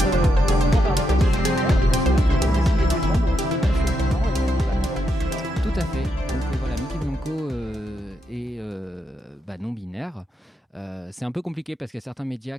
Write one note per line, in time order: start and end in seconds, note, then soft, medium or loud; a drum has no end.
0.00 9.97 F2 medium
0.00 9.97 C3 medium
0.00 1.11 D3 medium
0.00 2.14 F3 medium
0.00 2.14 G3 medium
0.00 1.11 D4 loud
0.00 2.14 G4 medium
0.00 1.12 D5 loud
0.00 0.09 G5 medium
0.00 closed hi-hat medium
0.12 0.41 F1 medium
0.12 0.21 C5 medium
0.12 closed hi-hat soft
0.24 0.36 F4 medium
0.24 kick loud
0.24 closed hi-hat soft
0.24 closed hi-hat medium
0.37 0.48 C5 loud
0.48 0.77 F1 loud
0.48 0.54 G#4 medium
0.48 closed hi-hat loud
0.48 closed hi-hat medium
0.48 ride medium
0.61 0.66 C5 medium
0.61 closed hi-hat soft
0.73 0.82 G#4 medium
0.73 kick loud
0.73 snare loud
0.73 closed hi-hat soft
0.73 closed hi-hat medium
0.85 0.99 F1 medium
0.85 0.93 G4 medium
0.97 1.09 F4 medium
0.97 closed hi-hat loud
0.97 closed hi-hat medium
0.97 ride medium
1.09 1.23 C2 medium
1.09 1.20 G4 medium
1.09 closed hi-hat soft
1.21 2.08 C3 medium
1.21 2.08 C4 loud
1.21 1.30 G#4 medium
1.21 2.08 C5 loud
1.21 kick loud
1.21 closed hi-hat soft
1.21 open hi-hat medium
1.33 1.40 F1 loud
1.33 1.45 C5 medium
1.33 snare medium
1.33 closed hi-hat medium
1.45 1.54 G#4 loud
1.45 closed hi-hat loud
1.45 closed hi-hat medium
1.45 ride medium
1.57 1.63 G4 medium
1.57 closed hi-hat soft
1.69 1.98 D#1 medium
1.69 1.81 F4 loud
1.69 kick loud
1.69 snare loud
1.69 closed hi-hat soft
1.69 closed hi-hat medium
1.82 1.90 G4 medium
1.93 2.02 G5 medium
1.93 closed hi-hat loud
1.93 closed hi-hat medium
1.93 ride medium
2.06 2.34 C2 medium
2.06 2.14 C5 medium
2.06 closed hi-hat soft
2.18 9.88 D3 medium
2.18 3.53 E3 medium
2.18 9.88 C4 medium
2.18 2.29 D4 medium
2.18 3.53 E4 loud
2.18 9.88 E4 medium
2.18 3.53 E5 loud
2.18 kick loud
2.18 closed hi-hat soft
2.18 closed hi-hat medium
2.30 2.41 C5 loud
2.42 2.71 C2 loud
2.42 2.47 G4 medium
2.42 closed hi-hat medium
2.42 closed hi-hat loud
2.42 ride medium
2.54 2.59 C5 medium
2.54 closed hi-hat soft
2.66 2.75 G4 medium
2.66 kick loud
2.66 snare loud
2.66 closed hi-hat soft
2.66 closed hi-hat medium
2.78 2.93 C2 medium
2.78 2.87 E4 medium
2.78 snare medium
2.90 3.02 D4 medium
2.90 closed hi-hat loud
2.90 closed hi-hat medium
2.90 ride medium
3.03 3.17 G1 medium
3.03 3.14 E4 medium
3.03 closed hi-hat soft
3.14 3.23 G4 medium
3.14 kick loud
3.14 closed hi-hat soft
3.14 closed hi-hat medium
3.27 3.34 C2 loud
3.27 3.38 C5 medium
3.39 3.48 G4 loud
3.39 closed hi-hat loud
3.39 closed hi-hat medium
3.39 ride medium
3.51 3.56 E4 medium
3.51 closed hi-hat soft
3.63 3.92 C2 medium
3.63 4.99 C3 medium
3.63 4.99 C4 loud
3.63 3.75 D4 loud
3.63 4.99 C5 loud
3.63 kick loud
3.63 snare loud
3.63 closed hi-hat medium
3.63 closed hi-hat soft
3.75 3.84 E4 medium
3.75 snare soft
3.87 3.96 E5 medium
3.87 closed hi-hat medium
3.87 closed hi-hat loud
3.87 ride medium
3.99 4.28 C2 medium
3.99 4.08 C5 medium
3.99 closed hi-hat soft
4.11 4.23 D4 medium
4.11 kick loud
4.11 closed hi-hat soft
4.11 closed hi-hat medium
4.24 4.35 C5 loud
4.35 4.64 C2 loud
4.35 4.41 G4 medium
4.35 closed hi-hat loud
4.35 closed hi-hat medium
4.35 ride medium
4.48 4.53 C5 medium
4.48 closed hi-hat soft
4.60 4.69 G4 medium
4.60 kick loud
4.60 snare loud
4.60 closed hi-hat soft
4.60 closed hi-hat medium
4.72 4.86 C2 medium
4.72 4.81 E4 medium
4.84 4.96 D4 medium
4.84 closed hi-hat loud
4.84 closed hi-hat medium
4.84 ride medium
4.96 5.11 G1 medium
4.96 5.07 E4 medium
4.96 closed hi-hat soft
5.08 5.95 E3 medium
5.08 5.95 E4 loud
5.08 5.17 G4 medium
5.08 5.95 E5 loud
5.08 kick loud
5.08 closed hi-hat soft
5.08 open hi-hat medium
5.20 5.27 C2 loud
5.20 5.32 C5 medium
5.20 snare medium
5.20 closed hi-hat medium
5.32 5.41 G4 loud
5.32 closed hi-hat medium
5.32 closed hi-hat loud
5.32 ride medium
5.45 5.50 E4 medium
5.45 closed hi-hat soft
5.56 5.85 C2 medium
5.56 5.68 D4 loud
5.56 kick loud
5.56 snare loud
5.56 closed hi-hat medium
5.56 closed hi-hat soft
5.69 5.77 E4 medium
5.81 5.90 E5 medium
5.81 closed hi-hat medium
5.81 closed hi-hat loud
5.81 ride medium
5.93 6.21 C2 medium
5.93 6.02 C5 medium
5.93 closed hi-hat soft
6.05 7.41 D3 medium
6.05 6.17 D4 medium
6.05 7.41 D4 loud
6.05 7.41 D5 loud
6.05 kick loud
6.05 closed hi-hat medium
6.05 closed hi-hat soft
6.17 6.28 C5 loud
6.29 6.58 C2 loud
6.29 6.34 G4 medium
6.29 closed hi-hat medium
6.29 closed hi-hat loud
6.29 ride medium
6.41 6.46 C5 medium
6.41 closed hi-hat soft
6.53 6.62 G4 medium
6.53 kick loud
6.53 snare loud
6.53 closed hi-hat medium
6.53 closed hi-hat soft
6.66 6.80 C2 medium
6.66 6.74 E4 medium
6.66 snare medium
6.77 6.89 D4 medium
6.77 closed hi-hat loud
6.77 closed hi-hat medium
6.77 ride medium
6.90 7.04 G1 medium
6.90 7.01 E4 medium
6.90 closed hi-hat soft
7.01 7.10 G4 medium
7.01 kick loud
7.01 closed hi-hat medium
7.01 closed hi-hat soft
7.14 7.21 C2 loud
7.14 7.25 C5 medium
7.26 7.35 G4 loud
7.26 closed hi-hat medium
7.26 closed hi-hat loud
7.26 ride medium
7.38 7.43 E4 medium
7.38 closed hi-hat soft
7.50 7.79 C2 loud
7.50 8.86 C3 medium
7.50 8.86 C4 loud
7.50 7.62 D4 loud
7.50 8.86 C5 loud
7.50 kick loud
7.50 snare loud
7.50 closed hi-hat medium
7.50 closed hi-hat soft
7.62 7.71 E4 medium
7.62 snare soft
7.74 7.83 E5 medium
7.74 closed hi-hat loud
7.74 closed hi-hat medium
7.74 ride medium
7.86 8.15 C2 medium
7.86 7.95 C5 medium
7.86 closed hi-hat soft
7.98 8.10 D4 medium
7.98 kick loud
7.98 closed hi-hat medium
7.98 closed hi-hat soft
8.11 8.22 C5 loud
8.11 closed hi-hat soft
8.22 8.51 C2 loud
8.22 8.28 G4 medium
8.22 closed hi-hat loud
8.22 closed hi-hat medium
8.22 ride medium
8.35 8.40 C5 medium
8.35 closed hi-hat soft
8.47 8.56 G4 medium
8.47 kick loud
8.47 snare loud
8.47 closed hi-hat soft
8.47 closed hi-hat medium
8.59 8.73 C2 medium
8.59 8.68 E4 medium
8.71 8.83 D4 medium
8.71 closed hi-hat loud
8.71 closed hi-hat medium
8.71 ride medium
8.83 8.98 G1 medium
8.83 8.95 E4 medium
8.83 closed hi-hat soft
8.95 9.82 A#2 medium
8.95 9.82 A#3 loud
8.95 9.04 G4 medium
8.95 9.82 A#4 loud
8.95 kick loud
8.95 closed hi-hat soft
8.95 open hi-hat medium
9.07 9.15 C2 loud
9.07 9.19 C5 medium
9.07 snare medium
9.07 closed hi-hat medium
9.19 9.28 G4 medium
9.19 closed hi-hat medium
9.19 closed hi-hat loud
9.19 ride medium
9.32 9.40 G4 medium
9.32 closed hi-hat soft
9.43 9.72 C2 medium
9.43 9.55 G4 medium
9.43 kick loud
9.43 snare loud
9.43 closed hi-hat soft
9.43 closed hi-hat medium
9.56 9.67 G4 medium
9.56 closed hi-hat soft
9.68 9.77 D4 medium
9.68 closed hi-hat loud
9.68 closed hi-hat medium
9.68 ride medium
9.80 9.87 C2 medium
9.80 9.91 D5 loud
9.80 closed hi-hat soft